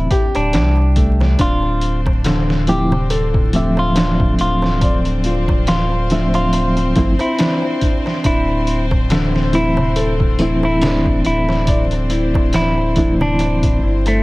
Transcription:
Already playing: D4 E4
0.10 G4, kick, closed hi-hat
0.35 D1 D4, closed hi-hat, darbuka tek
0.53 C2 D4, snare, closed hi-hat, darbuka tek
0.77 darbuka tek
0.96 A3, kick, closed hi-hat
1.21 snare, darbuka tek
1.39 D1 C4 D4 F4 C5, kick, closed hi-hat, darbuka tek
1.63 darbuka tek
1.81 closed hi-hat
2.06 kick, darbuka tek
2.24 D3, snare, closed hi-hat, darbuka tek
2.49 snare, darbuka tek
2.67 F3 A3 C4 E4 G4, closed hi-hat
2.91 darbuka tek, darbuka dum
3.10 A4, closed hi-hat, darbuka tek
3.34 kick, darbuka tek
3.53 F3 A3 C4 E5, closed hi-hat
3.77 F4, darbuka tek
3.95 D4, snare, closed hi-hat, darbuka tek
4.20 kick, darbuka tek
4.39 D1 F4, closed hi-hat
4.62 snare, darbuka tek
4.81 D5, kick, closed hi-hat, darbuka tek
5.05 closed hi-hat, darbuka tek
5.24 F4, closed hi-hat
5.48 kick, darbuka tek
5.67 F4, snare, closed hi-hat, darbuka tek
5.92 darbuka tek
6.10 F3 A3 C4 D4 E5, snare, closed hi-hat
6.34 F4, closed hi-hat, darbuka tek
6.53 closed hi-hat, darbuka tek
6.77 closed hi-hat, darbuka tek
6.96 G1 F3 A3 C4 E4, kick, closed hi-hat
7.19 E4, closed hi-hat, darbuka tek
7.39 D4, snare, closed hi-hat, darbuka tek
7.62 darbuka tek
7.81 D4, kick, closed hi-hat
8.06 snare, darbuka tek
8.24 D1 D4 E4, kick, closed hi-hat, darbuka tek
8.48 darbuka tek
8.67 closed hi-hat
8.91 kick, darbuka tek
9.10 D3, snare, closed hi-hat, darbuka tek
9.35 snare, darbuka tek
9.53 E3 A3 C4 E4, closed hi-hat
9.77 darbuka tek, darbuka dum
9.96 A4, closed hi-hat, darbuka tek
10.20 kick, darbuka tek
10.39 E3 A3 C4 E4, closed hi-hat
10.63 E4, darbuka tek
10.82 D4, snare, closed hi-hat, darbuka tek
11.06 kick, darbuka tek
11.25 D1 E4, closed hi-hat
11.49 snare, darbuka tek
11.67 D5, kick, closed hi-hat, darbuka tek
11.91 closed hi-hat, darbuka tek
12.10 E4, closed hi-hat
12.34 kick, darbuka tek
12.53 E4, snare, closed hi-hat, darbuka tek
12.78 darbuka tek
12.96 E3 A3 C4 D4 E4, kick, closed hi-hat
13.20 D4, darbuka tek, darbuka dum
13.39 closed hi-hat, darbuka tek
13.63 kick, closed hi-hat, darbuka tek
13.82 G1 E4
14.06 A3, closed hi-hat, darbuka tek

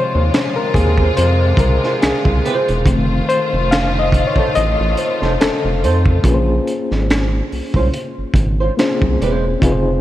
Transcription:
Already playing: C3 D#3 F3 G#3 F4 C5 C#5
0.15 D#2
0.34 finger snap, snare, closed hi-hat
0.56 A#4
0.74 D#2 G#4, kick, closed hi-hat
0.97 C4 F4 G#4 C5, kick
1.17 F2 C5, closed hi-hat
1.57 C2 A#4, kick, closed hi-hat
1.84 C4 F4 G#4 C5, snare
2.02 C2 G#4, finger snap, muted nylon-string guitar stroke, snare, closed hi-hat
2.25 C2, kick
2.45 C4 F4 G#4 C5, closed hi-hat
2.68 E1, closed hi-hat
2.86 F1 D#3 A3 C4 F4, kick, closed hi-hat
3.29 C5, closed hi-hat
3.53 F1
3.71 F5, finger snap, snare, closed hi-hat
3.99 D#5
4.12 kick, closed hi-hat
4.27 C#5
4.36 C4 D#4 A4 C5, kick
4.55 A1 D#5, closed hi-hat
4.80 A1
4.97 C5, closed hi-hat
5.22 F1 C4 D#4 A4 C5, snare
5.41 F1 A4, finger snap, muted nylon-string guitar stroke, snare, closed hi-hat
5.65 F1
5.83 F2 C4 D#4 A4 C5, closed hi-hat
6.06 kick
6.22 A#1 A#3 C#4 F4 G#4, kick, closed hi-hat
6.28 B4
6.34 C5
6.67 closed hi-hat
6.91 G#1, snare
7.10 finger snap, snare, closed hi-hat
7.52 C2, open hi-hat
7.74 C2 G#3 C#4 F4 C5, kick
7.94 closed hi-hat
8.18 G#1
8.34 G#1, kick, closed hi-hat
8.60 G#3 C#4 F4 C5
8.77 A#3 C4 F4 G#4 C5, finger snap, muted nylon-string guitar stroke, snare, closed hi-hat
8.84 C#4
9.02 C2, kick
9.21 E1 G#3 C#4 F4 C5, closed hi-hat
9.60 F1 C4 D#4 F4 G#4, kick, closed hi-hat
9.65 B4
9.72 C5

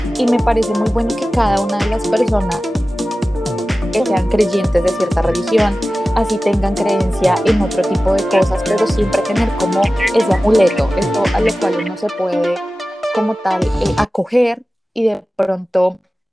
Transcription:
Already playing: D4 F4 A4 D5 E5 F5 A5, riser
0.04 F3 A3 D4, shaker
0.15 closed hi-hat, shaker
0.28 A4 D5, closed hi-hat, shaker
0.39 kick, closed hi-hat, shaker
0.51 D4, shaker
0.63 F4 C5, closed hi-hat, shaker
0.74 F4, closed hi-hat, shaker
0.86 kick, closed hi-hat, mid tom, shaker
0.98 C5 D5, shaker
1.10 F3 A3 D4, closed hi-hat, shaker
1.22 E4, closed hi-hat, shaker
1.33 D4 C5, kick, closed hi-hat, shaker
1.46 mid tom, shaker
1.57 closed hi-hat, shaker
1.69 D5, closed hi-hat, shaker
1.80 A4, kick, clap, closed hi-hat, shaker
1.93 D4, shaker
2.04 F3 A3 D4 F4 A4, closed hi-hat, shaker
2.17 F4, closed hi-hat, shaker
2.28 A#3 F4 A#4 C5 D5, kick, closed hi-hat, shaker
2.40 D5, shaker
2.52 closed hi-hat, shaker
2.63 E4, closed hi-hat, shaker
2.75 D4, kick, closed hi-hat, shaker
2.88 shaker
2.99 F3 A#3 D4 A#4, closed hi-hat, shaker
3.11 D5, closed hi-hat, shaker
3.22 kick, closed hi-hat, shaker
3.35 D4 A4, shaker
3.46 F4 A#5, closed hi-hat, mid tom, shaker
3.58 F4, closed hi-hat, shaker
3.70 kick, clap, closed hi-hat, shaker
3.82 F3 A#3 D4 D5, shaker
3.93 closed hi-hat, shaker
4.06 E4 A#4, closed hi-hat, shaker
4.17 D4, kick, closed hi-hat, shaker
4.30 shaker
4.41 D5, closed hi-hat, shaker
4.53 D5, closed hi-hat, shaker
4.64 kick, closed hi-hat, mid tom, shaker
4.76 D4 D5, shaker
4.88 F4, closed hi-hat, shaker
5.00 F4, closed hi-hat, shaker
5.11 D5, kick, closed hi-hat, shaker
5.24 D5, mid tom, shaker
5.35 closed hi-hat, shaker
5.47 E4, closed hi-hat, shaker
5.59 D4 A#4, kick, clap, closed hi-hat, shaker
5.71 shaker
5.82 F3 A#3 D4 A4, closed hi-hat, shaker
5.94 D5, closed hi-hat, shaker
6.06 D4 F4 A4 E5 F5, kick, closed hi-hat, shaker
6.18 shaker
6.29 closed hi-hat, shaker
6.42 D5, closed hi-hat, shaker
6.53 kick, closed hi-hat, shaker
6.65 D4, shaker
6.76 F3 A3 D4 F4 A4, closed hi-hat, shaker
6.89 F4, closed hi-hat, shaker
7.00 kick, closed hi-hat, shaker
7.13 G4 D5, shaker
7.24 closed hi-hat, mid tom, shaker
7.36 E4, closed hi-hat, shaker
7.47 D4, kick, clap, closed hi-hat, shaker
7.60 F3 A3 D4, shaker
7.64 A5
7.71 closed hi-hat, shaker
7.83 A4 D5, closed hi-hat, shaker
7.95 kick, closed hi-hat, shaker
8.07 D4, shaker
8.18 F4 C5, closed hi-hat, shaker
8.31 F4, closed hi-hat, shaker
8.42 kick, closed hi-hat, mid tom, shaker
8.55 C5 D5, shaker
8.66 F3 A3 D4, closed hi-hat, shaker
8.78 E4, closed hi-hat, shaker
8.89 D4 C5, kick, closed hi-hat, shaker
9.01 mid tom, shaker
9.13 closed hi-hat, shaker
9.25 D5, closed hi-hat, shaker
9.37 A4, kick, clap, closed hi-hat, shaker
9.49 D4, shaker
9.60 F3 A3 D4 F4 A4, closed hi-hat, shaker
9.72 F4, closed hi-hat, shaker
9.83 A#3 F4 A#4 C5 D5, kick, closed hi-hat, shaker
9.96 D5, shaker
10.07 closed hi-hat, shaker
10.20 E4, closed hi-hat, shaker
10.31 D4, kick, closed hi-hat, shaker
10.43 shaker
10.54 F3 A#3 D4 A#4, closed hi-hat, shaker
10.67 D5, closed hi-hat, shaker
10.78 A#5, kick, closed hi-hat, shaker
10.90 D4 A4, shaker
11.02 F4, closed hi-hat, mid tom, shaker
11.14 F4, closed hi-hat, shaker
11.26 kick, clap, closed hi-hat, shaker
11.38 F3 A#3 D4 D5, shaker
11.49 closed hi-hat, shaker
11.61 E4 A#4, closed hi-hat, shaker
11.73 D4
12.09 D5
12.32 D4
12.44 F4
12.56 F4
12.80 D5
13.03 D5
13.15 A4
13.51 E4
13.62 D4 A4 E5 F5, kick, closed hi-hat, crash, impact
13.74 D2
13.83 D2 D5, closed hi-hat, mid tom
13.98 D2 D5, closed hi-hat

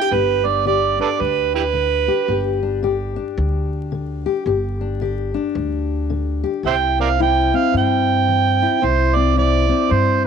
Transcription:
Already playing: B3 D4 G5
0.01 G4
0.11 G1 G2 G4 B4
0.45 D4 D5
0.65 D3 G4 D5
0.99 D4 A4 B4 D5
1.19 D2 G2 B4
1.55 E4 G4 B4
1.73 D3
2.08 G4
2.28 G1 G2 G4
2.63 D4
2.83 D3 G4
3.16 D4
3.37 D2 G2
3.92 D3
4.26 G4
4.46 G1 G2 G4
4.81 D4
5.01 D3 G4
5.34 D4
5.55 D2 G2
6.10 D3
6.43 G4
6.63 C2 C3 E4 C5 E5 G5
6.99 C4 A#4 D5 F5
7.19 E3 E4 G5
7.54 C4 F5
7.73 G2 G5
8.28 E3
8.62 E4
8.82 C2 C3 E4 C5
9.15 C4 D5
9.36 E3 E4 D5
9.69 C4
9.89 G2 C5

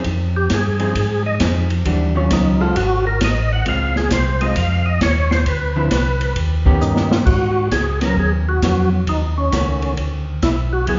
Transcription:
0.04 F2, kick, ride
0.36 G4
0.50 G2 G#4, kick, snare, hi-hat pedal, ride
0.80 F3 C4 D#4 G#4, ride
0.95 G#2, kick, ride
1.26 D#5
1.40 F2 F3 C4 D#4 G#4, kick, snare, hi-hat pedal, ride
1.70 ride
1.85 D#2 E3 G3 D4 F#4, kick, ride
2.15 D#3 F#3 C#4 F4
2.31 C#2 D#4, kick, snare, hi-hat pedal, ride
2.60 G#3 C4 F4 F#4 A4
2.76 G#1 F#4, kick, ride
3.07 A#4
3.21 A1 D#5, kick, snare, hi-hat pedal, ride
3.53 F#5
3.66 C#2 G#3 C4 F4 F5, kick, ride
3.96 G#4, snare
4.11 C2 C5, kick, snare, hi-hat pedal, ride
4.41 G#3 C4 F4 D#5, ride
4.56 F2 F5, kick, ride
4.86 D#5
5.01 D#2 C#5, kick, snare, hi-hat pedal, ride
5.31 C5, snare
5.46 D2 B4, kick, ride
5.76 D3 F3 C4 E4
5.91 C2, kick, snare, hi-hat pedal, ride
6.21 ride
6.36 D#2, kick, ride
6.65 D#3 B3 C#4 G4, kick
6.81 G2 D#4, hi-hat pedal
6.96 snare
7.11 F4, snare
7.26 G#2 F#4, kick, crash
7.71 C#2 G#4, kick, snare, hi-hat pedal, ride
8.01 F#3 B3 C#4 A#4, snare, ride
8.17 D#2 G#4, kick
8.49 F#4
8.62 F2 F#3 B3 C#4, kick, snare, hi-hat pedal, ride
9.07 D#2 D#4, kick, ride
9.38 C#4
9.52 C#2 D#3 A3 C#4 F#4, kick, snare, hi-hat pedal, ride
9.82 ride
9.97 D2, kick, ride
10.42 B1 E4, kick, snare, hi-hat pedal, ride
10.73 F#4
10.87 C#2 F#3 B3 E4 G#4, kick, ride

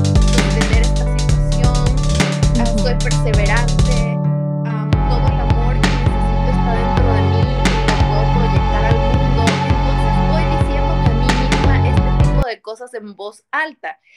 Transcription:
Already playing: G2 D3 G3 B3 D4
0.05 closed hi-hat
0.15 G1 D4, kick, closed hi-hat
0.22 closed hi-hat
0.28 closed hi-hat
0.33 closed hi-hat
0.38 finger snap, snare, closed hi-hat
0.50 closed hi-hat
0.61 D3, finger snap, snare, closed hi-hat
0.73 G1, kick, closed hi-hat
0.84 closed hi-hat
0.96 closed hi-hat
1.06 B3
1.19 closed hi-hat
1.29 D1 D3, kick, closed hi-hat
1.52 F#3, closed hi-hat
1.64 D1, kick, closed hi-hat
1.75 closed hi-hat
1.86 D1, kick, closed hi-hat
1.97 D4, closed hi-hat
2.03 closed hi-hat
2.09 D2, closed hi-hat
2.15 closed hi-hat
2.20 finger snap, snare, closed hi-hat
2.32 closed hi-hat
2.43 D1 D3, kick, closed hi-hat
2.55 closed hi-hat
2.65 closed hi-hat
2.78 closed hi-hat
2.88 A3
3.00 closed hi-hat
3.11 D3, closed hi-hat
3.34 D1 F#3, kick, closed hi-hat
3.46 closed hi-hat
3.57 closed hi-hat
3.68 closed hi-hat
3.79 D1 D4, kick, closed hi-hat, open hi-hat
3.85 closed hi-hat
3.91 closed hi-hat
3.96 closed hi-hat
4.24 D3
4.70 A3
4.93 F#1 F#2 F#3 C#4 A4, kick
5.16 C#3
5.28 F#1, kick
5.50 F#1, kick
5.61 A3
5.84 finger snap, snare
6.06 F#1 F#2, kick
6.52 F#3
6.64 E1
6.74 F#2
6.81 F#1
6.97 F#2 C#3, kick
7.43 F#1 A3, kick
7.65 finger snap, snare
7.88 F#2, finger snap, snare
8.00 F#1, kick
8.33 F#3
8.56 F#1 F#2, kick
8.79 C#3
8.91 F#1, kick
9.14 F#1, kick
9.25 A3
9.37 F#2
9.47 finger snap, snare
9.70 F#1 F#2, kick
10.15 F#3
10.38 F#2
10.61 F#1 C#3, kick
11.06 F#1 A3, kick
11.29 finger snap, snare
11.52 F#2, finger snap, snare
11.64 F#2, kick
11.87 C#2
11.97 F#1 F#3, kick
12.20 G1 D3 G3 D4 B4, kick
12.24 closed hi-hat

